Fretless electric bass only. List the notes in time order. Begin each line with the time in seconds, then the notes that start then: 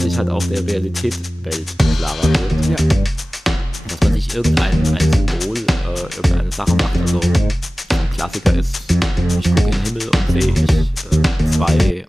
Already playing: F2
1.80 D#2
2.23 D#2
2.51 D#2
2.78 D#2
2.91 G2
4.02 D#2
4.44 D#2
4.72 D#2
5.00 D#2
5.13 G2
6.24 F2
6.67 F2
6.95 F2
7.22 F2
7.35 G#2
8.46 F2
8.89 F2
9.17 F2
9.45 F2
9.58 G#2
10.28 F2
10.41 F1
10.56 D#2
10.69 D#2
11.11 D#2
11.39 D#2
11.67 D#2
11.80 G2